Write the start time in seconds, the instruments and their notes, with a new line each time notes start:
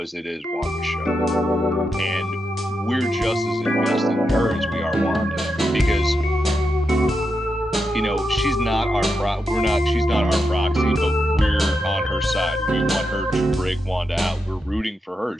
0.44 tonewheel organ F4
0.62 tonewheel organ E2 G4, kick, open hi-hat
1.05 tonewheel organ G3 B3 D4 F#4 A4
1.27 closed hi-hat
1.72 tonewheel organ G4
1.92 tonewheel organ G2 G4, kick, open hi-hat
2.57 closed hi-hat
3.00 tonewheel organ F4, open hi-hat
3.21 tonewheel organ A2, kick, open hi-hat
3.65 tonewheel organ G3 B3 C#4 E4 G4
3.86 tonewheel organ A4, closed hi-hat
4.29 tonewheel organ A#2, kick, open hi-hat
4.33 tonewheel organ C#5
4.50 tonewheel organ E2, mid tom
4.72 mid tom
4.93 hollow-body jazz guitar G3 C#4 E4, mid tom
5.15 mid tom
5.37 snare
5.58 hollow-body jazz guitar D3 A3 C4 F#4, tonewheel organ E4, snare
5.80 tonewheel organ D2 F4, kick, ride
6.23 tonewheel organ F#4
6.45 snare, closed hi-hat
6.89 hollow-body jazz guitar D3 A3 C4 F#4, tonewheel organ F#4, open hi-hat
7.08 tonewheel organ A1 A4, kick, open hi-hat
7.73 tonewheel organ A1 G#4, snare, closed hi-hat
8.16 tonewheel organ G4, open hi-hat
8.37 tonewheel organ G1, kick, open hi-hat
8.73 tonewheel organ E4
8.82 tonewheel organ F4
9.02 tonewheel organ G4, snare, closed hi-hat
9.46 tonewheel organ F4, open hi-hat
9.67 tonewheel organ D2, kick, open hi-hat
10.12 hollow-body jazz guitar F3 B3 D4
10.31 snare, closed hi-hat
10.75 hollow-body jazz guitar D3 A3 C4 F#4, tonewheel organ G4
10.95 tonewheel organ D2 A4, kick, open hi-hat
11.39 tonewheel organ C5, kick
11.59 snare, closed hi-hat
11.81 tonewheel organ F#2
12.02 tonewheel organ C2 C5
12.24 tonewheel organ A1, kick, open hi-hat
12.68 hollow-body jazz guitar D3 A3 C4 F#4
12.89 snare, closed hi-hat
13.32 hollow-body jazz guitar D3 A3 C4 F#4, open hi-hat
13.53 tonewheel organ F#1, kick, open hi-hat
14.17 snare, closed hi-hat
14.62 tonewheel organ C#2